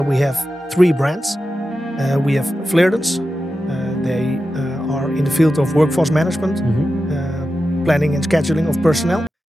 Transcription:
Already playing: synth drone A#1, cello F3, analog synth pad D#4 A#4 F5 G5
1.21 synth drone F2, analog synth pad F3, cello G#3
1.28 analog synth pad C4
1.70 cello A#3
2.03 analog synth pad G4
2.14 cello G#3
2.61 cello G3
3.05 cello F3
3.51 cello G3
3.94 cello G#3
4.40 cello F3
4.84 cello D3
6.20 cello G#3
6.68 cello G3
7.12 cello F3
7.55 cello F3
8.01 cello G3
8.13 analog synth pad F4
8.47 cello G#3
8.93 cello A#3

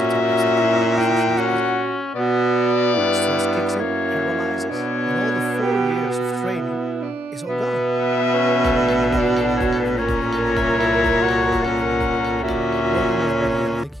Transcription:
Already playing: baritone saxophone A#2, tenor saxophone C#4, alto saxophone F#4, clarinet E5
0.22 tenor saxophone C#4
0.59 alto saxophone E4
0.98 alto saxophone E4, clarinet G5
1.37 tenor saxophone C#4, alto saxophone F#4, clarinet F#5
2.14 baritone saxophone B2, tenor saxophone B3, alto saxophone F#4, clarinet D5
2.94 baritone saxophone G2, tenor saxophone B3, alto saxophone E4
3.79 baritone saxophone F#2, tenor saxophone A#3, alto saxophone E4, clarinet C#5
4.69 baritone saxophone B2, tenor saxophone B3, alto saxophone D4, clarinet C#5
5.62 tenor saxophone B3, alto saxophone G4, clarinet B4
6.11 alto saxophone F#4
6.55 alto saxophone E4
7.02 alto saxophone D4
7.46 baritone saxophone B2, tenor saxophone B3, alto saxophone B4, clarinet E5
8.34 tenor saxophone C#4
8.76 tenor saxophone D4
9.15 alto saxophone F#4, clarinet D5
9.57 clarinet C#5
9.79 clarinet B4
9.96 baritone saxophone A#2, tenor saxophone C#4, alto saxophone A#4, clarinet C#5
10.78 tenor saxophone E4
11.22 tenor saxophone F#4
11.63 tenor saxophone C#4, alto saxophone A#4, clarinet F#5
12.43 baritone saxophone A#2, tenor saxophone C#4, alto saxophone F#4, clarinet E5
12.83 alto saxophone F#4
13.21 alto saxophone C#5

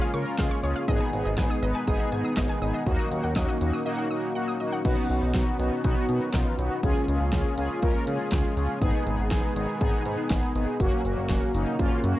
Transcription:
Already playing: analog synth pad C#3 G#3 A#3 F4, analog polysynth C#4 F4 G#4
0.01 synth arpeggio sound F5
0.14 analog synth bass C#3, analog polysynth C#4 F4 A#4, synth arpeggio sound C#6, closed hi-hat
0.39 analog synth bass C#2, analog polysynth C#4 F4 G#4, synth arpeggio sound F5, kick, snare, clap, closed hi-hat
0.51 synth arpeggio sound C#6
0.63 analog synth bass C#2, analog polysynth C#4 F4 G#4, synth arpeggio sound C#5, closed hi-hat
0.76 synth arpeggio sound F5
0.88 analog synth bass G#1, analog synth pad D#3 G#3 B3 G#4, analog polysynth B3 D#4 G#4, synth arpeggio sound D#5, kick, closed hi-hat
1.01 synth arpeggio sound G#5
1.13 analog synth bass G#1, analog polysynth B3 D#4 G#4, closed hi-hat
1.25 analog synth bass G#1, synth arpeggio sound D#5
1.38 analog synth bass G#1, analog polysynth B3 D#4 G#4, synth arpeggio sound G#5, kick, snare, closed hi-hat
1.50 synth arpeggio sound D#6
1.63 analog synth bass G#1, analog polysynth B3 D#4 B4, synth arpeggio sound D#5, closed hi-hat
1.75 synth arpeggio sound G#5
1.87 analog synth bass G#1, analog polysynth B3 D#4 G#4, synth arpeggio sound D#6, kick, closed hi-hat
2.00 synth arpeggio sound D#5
2.12 analog synth bass G#2, analog polysynth B3 D#4 G#4, synth arpeggio sound G#5, closed hi-hat
2.25 synth arpeggio sound D#6
2.37 analog synth bass G#1, analog polysynth B3 D#4 G#4, synth arpeggio sound D#5, kick, snare, clap, closed hi-hat
2.49 synth arpeggio sound G#5
2.62 analog synth bass G#1, analog polysynth B3 D#4 G#4, synth arpeggio sound D#6, closed hi-hat
2.74 synth arpeggio sound D#5
2.86 analog synth bass D#2, analog polysynth A#3 D#4 F#4, analog synth pad A#3 C#4 F#4, kick, closed hi-hat
2.99 synth arpeggio sound D#6
3.11 analog synth bass D#2, analog polysynth A#3 D#4 F#4, closed hi-hat
3.24 analog synth bass D#2, synth arpeggio sound F#5
3.36 analog synth bass D#2, analog polysynth A#3 D#4 F#4, synth arpeggio sound D#6, kick, snare, closed hi-hat
3.49 synth arpeggio sound D#5
3.61 analog synth bass D#2, analog polysynth A#3 D#4 F#4, closed hi-hat
3.73 synth arpeggio sound D#6
3.86 analog polysynth A#3 D#4 F#4, synth arpeggio sound D#5
3.98 synth arpeggio sound F#5
4.10 analog polysynth A#3 D#4 F#4, synth arpeggio sound D#6
4.35 analog polysynth A#3 D#4 F#4, synth arpeggio sound F#5
4.48 synth arpeggio sound D#6
4.60 analog polysynth A#3 D#4 F#4, synth arpeggio sound D#5
4.73 synth arpeggio sound F#5
4.85 analog synth bass B1, analog synth pad D#3 B3 C#4 F#4, analog polysynth B3 D#4 F#4, kick, closed hi-hat, crash
5.10 analog synth bass B1, analog polysynth B3 D#4 F#4, closed hi-hat
5.22 analog synth bass B1
5.34 analog synth bass B1, analog polysynth B3 D#4 F#4, kick, snare, closed hi-hat
5.59 analog synth bass B1, analog polysynth B3 D#4 F#4, closed hi-hat
5.84 analog synth bass B1, analog polysynth B3 D#4 F#4, kick, closed hi-hat
6.09 analog synth bass B2, analog polysynth B3 D#4 F#4, closed hi-hat
6.34 analog synth bass B1, analog polysynth B3 D#4 F4, kick, snare, clap, closed hi-hat
6.58 analog synth bass B1, analog polysynth B3 D#4 F#4, closed hi-hat
6.83 analog synth bass C#2, analog synth pad C#3 G#3 A#3 F4, analog polysynth C#4 F4 G#4, kick, closed hi-hat
7.08 analog synth bass C#2, analog polysynth C#4 F4 G#4, closed hi-hat
7.21 analog synth bass C#2
7.33 analog synth bass C#2, analog polysynth C#4 F4 G#4, kick, snare, closed hi-hat
7.57 analog synth bass C#2, analog polysynth C#4 F4 G#4, closed hi-hat
7.82 analog synth bass C#2, analog polysynth C#4 F4 A#4, kick, closed hi-hat
8.07 analog synth bass C#3, analog polysynth C#4 F4 G#4, closed hi-hat
8.32 analog synth bass C#2, analog polysynth C#4 F4 G#4, kick, snare, clap, closed hi-hat
8.57 analog synth bass C#2, analog polysynth C#4 F4 G#4, closed hi-hat
8.82 analog synth bass G#1, analog synth pad D#3 B3 G#4, analog polysynth B3 D#4 G#4, kick, closed hi-hat
9.06 analog synth bass G#1, analog polysynth B3 D#4 G#4, closed hi-hat
9.19 analog synth bass G#1
9.31 analog synth bass G#1, analog polysynth B3 D#4 G#4, kick, snare, closed hi-hat
9.56 analog synth bass G#1, analog polysynth B3 D#4 G#4, closed hi-hat
9.81 analog synth bass G#1, analog polysynth B3 D#4 G#4, kick, closed hi-hat
10.05 analog synth bass G#2, analog polysynth B3 D#4 G#4, closed hi-hat
10.30 analog synth bass G#1, analog polysynth B3 D#4 G#4, kick, snare, clap, closed hi-hat
10.55 analog synth bass G#1, analog polysynth B3 D#4 G#4, closed hi-hat
10.80 analog synth bass F#1, analog synth pad C#3 F#3 A#3 F#4, analog polysynth A#3 C#4 F#4, kick, closed hi-hat
11.05 analog synth bass F#1, analog polysynth A#3 C#4 F#4, closed hi-hat
11.17 analog synth bass F#1
11.29 analog synth bass F#1, analog polysynth A#3 C#4 F#4, kick, snare, closed hi-hat
11.54 analog synth bass F#1, analog polysynth A#3 C#4 D#4, closed hi-hat
11.79 analog synth bass F#1, analog polysynth A#3 C#4 F4, kick, closed hi-hat
12.04 analog synth bass F#2, analog polysynth A#3 C#4 F#4, closed hi-hat

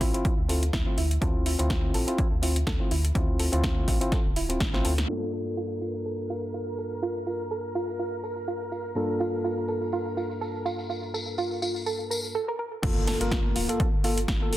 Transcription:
Already playing: tine electric piano C4 E4 F4
0.01 fm bass A1, synth arpeggio sound E4, kick, open hi-hat
0.14 tine electric piano C4 E4 F4, closed hi-hat
0.25 synth arpeggio sound E4, kick, closed hi-hat
0.38 fm bass D2
0.48 tine electric piano C4 E4 F4, synth arpeggio sound A4, open hi-hat
0.63 closed hi-hat
0.73 fm bass D2, synth arpeggio sound E4, kick, snare, closed hi-hat
0.86 tine electric piano C4 E4 F4
0.97 fm bass D2, synth arpeggio sound E4, open hi-hat
1.11 closed hi-hat
1.21 fm bass D2, tine electric piano C4 E4 F4, synth arpeggio sound A4, kick, closed hi-hat
1.46 synth arpeggio sound E4, open hi-hat
1.59 fm bass D2, tine electric piano C4 E4 F4, closed hi-hat
1.70 synth arpeggio sound E4, kick, snare, closed hi-hat
1.94 fm bass A1, synth arpeggio sound A4, open hi-hat
2.07 tine electric piano C4 E4 F4, closed hi-hat
2.18 synth arpeggio sound E4, kick, closed hi-hat
2.32 fm bass D2
2.42 tine electric piano C4 E4 F4, synth arpeggio sound E4, open hi-hat
2.56 closed hi-hat
2.67 fm bass D2, synth arpeggio sound A4, kick, snare, closed hi-hat
2.80 tine electric piano C4 E4 F4
2.91 fm bass D2, synth arpeggio sound E4, open hi-hat
3.05 closed hi-hat
3.15 fm bass D2, tine electric piano C4 E4 F4, synth arpeggio sound E4, kick, closed hi-hat
3.39 synth arpeggio sound A4, open hi-hat
3.52 fm bass D2, tine electric piano C4 E4 F4, closed hi-hat
3.64 synth arpeggio sound E4, kick, snare, closed hi-hat
3.88 fm bass A1, synth arpeggio sound E4, kick, open hi-hat
4.01 tine electric piano C4 E4 F4, closed hi-hat
4.12 synth arpeggio sound A4, kick, snare, closed hi-hat
4.26 fm bass D1
4.36 synth arpeggio sound E4, open hi-hat
4.49 tine electric piano C4 E4 F4, closed hi-hat
4.60 fm bass A1, synth arpeggio sound E4, kick, snare, closed hi-hat
4.73 tine electric piano C4 E4 F4, snare
4.85 fm bass D2, synth arpeggio sound A4, open hi-hat
4.98 snare, closed hi-hat
5.08 tine electric piano G2 A#3 D4 F4 A4, synth arpeggio sound F4, string machine A#4, crash
5.33 synth arpeggio sound A4, tambourine
5.47 tambourine
5.57 synth arpeggio sound F4, tambourine
5.70 tambourine
5.81 synth arpeggio sound F4, tambourine
5.95 tambourine
6.06 synth arpeggio sound A4, tambourine
6.20 tambourine
6.30 synth arpeggio sound F4, tambourine
6.43 tambourine
6.54 synth arpeggio sound F4, tambourine
6.67 tambourine
6.78 synth arpeggio sound A4, tambourine
6.92 tambourine
7.03 synth arpeggio sound F4, tambourine
7.16 tambourine
7.26 synth arpeggio sound F4, tambourine
7.40 tambourine
7.51 synth arpeggio sound A4, tambourine
7.65 tambourine
7.75 synth arpeggio sound F4, tambourine
7.88 tambourine
7.99 synth arpeggio sound F4, tambourine
8.13 tambourine
8.23 synth arpeggio sound A4, tambourine
8.37 tambourine
8.48 synth arpeggio sound F4, tambourine
8.61 tambourine
8.72 synth arpeggio sound F4, tambourine
8.86 tambourine
8.95 tine electric piano G2 A#3 D4 F4 A4, synth arpeggio sound A4, tambourine
9.10 tambourine
9.20 synth arpeggio sound F4, tambourine
9.34 tambourine
9.44 synth arpeggio sound F4, tambourine
9.58 tambourine
9.68 synth arpeggio sound A4, tambourine
9.82 tambourine
9.92 synth arpeggio sound F4, tambourine
10.06 tambourine
10.17 synth arpeggio sound F4, tambourine
10.31 tambourine
10.41 synth arpeggio sound A4, tambourine
10.55 tambourine
10.65 synth arpeggio sound F4, tambourine
10.79 tambourine
10.90 synth arpeggio sound F4, tambourine
11.03 tambourine
11.14 synth arpeggio sound A4, tambourine
11.28 tambourine
11.38 synth arpeggio sound F4, tambourine
11.51 tambourine
11.62 synth arpeggio sound F4, tambourine
11.76 tambourine
11.86 synth arpeggio sound A4, tambourine
12.00 tambourine
12.10 synth arpeggio sound A#4, tambourine
12.25 tambourine
12.35 synth arpeggio sound A4
12.48 synth arpeggio sound A#4
12.59 synth arpeggio sound A#4
12.82 fm bass G1, tine electric piano A#3 F4 A4, synth arpeggio sound F4, kick, closed hi-hat, crash, impact
13.07 synth arpeggio sound A4, snare, open hi-hat
13.20 fm bass G1, tine electric piano A#3 F4 A#4, closed hi-hat
13.32 synth arpeggio sound F4, kick, snare, closed hi-hat
13.56 fm bass D1, synth arpeggio sound F4, open hi-hat
13.69 tine electric piano A#3 F4 A4, closed hi-hat
13.80 synth arpeggio sound A4, kick, closed hi-hat
13.94 fm bass G1
14.04 tine electric piano A#3 F4 A4, synth arpeggio sound F4, open hi-hat
14.18 closed hi-hat
14.28 fm bass G1, synth arpeggio sound F4, kick, snare, closed hi-hat
14.41 tine electric piano A#3 F4 A4
14.52 fm bass G1, synth arpeggio sound A4, open hi-hat

